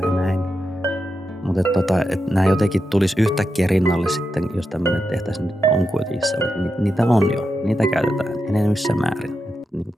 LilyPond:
<<
  \new Staff \with { instrumentName = "Toy piano" } { \time 3/4 \key fis \minor \tempo 4 = 75 a'4 cis''4 b'4 | a'4 gis'8. fis'16 a'4 | bis'4 dis''8. cis''16 bis'8. ais'16 | gis'8. fis'16 eis'4 eis'4 | }
  \new Staff \with { instrumentName = "Harp" } { \time 3/4 \key fis \minor fis,8 a8 e'8 a8 cis'8 a8 | d8 a8 d8 a8 d8 a8 | gis,8 bis8 fis'8 bis8 dis'8 bis8 | cis8 cis'8 cis8 cis'8 gis8 cis'8 | }
>>